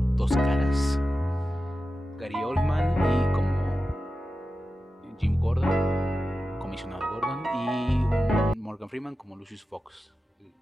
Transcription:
Already playing: B1 G#3 D#4 F#4 A#4 B4 C#5
0.30 C#2 C#3 G#3
0.34 F4 B4
0.39 D#5
1.22 F2
2.34 F5 B5
2.55 F1 D#5 G#5
2.78 B4 F5
2.96 F#3 C#4 E4
3.00 F#1 G#4 A#4
3.04 D#5
3.89 muted fingered electric bass stroke
5.23 E1
5.63 F#3 C#4 E4
5.67 F#1 G#4 A#4
5.71 E5
6.56 A#1
7.01 A#5 D#6
7.23 G#5 C#6
7.45 E5 A#5
7.67 D#5 G#5
7.88 F#1
8.12 A#4 E5
8.29 G#1 G#3 D#4 F#4
8.34 G#4 B4 C#5

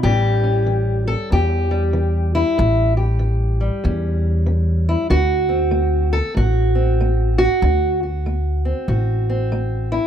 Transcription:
0.03 A1 A2 E3 G3 C#4 G4
0.44 C#4
0.66 E3
1.07 A4
1.30 E2 G4
1.71 G3
1.93 E3
2.35 E4
2.58 A1 A2
2.97 G4
3.19 E3
3.60 G3
3.84 E2 C#4
4.46 E3
4.89 E4
5.10 D2 D3 F#4
5.49 C4
5.71 A3
6.13 A4
6.34 A1 A2 F#4
6.75 C4
7.01 A3
7.38 F#4
7.62 D2 D3
8.03 F#4
8.26 A3
8.65 C4
8.88 A1 A2 F#4
9.30 C4
9.52 A3
9.92 E4

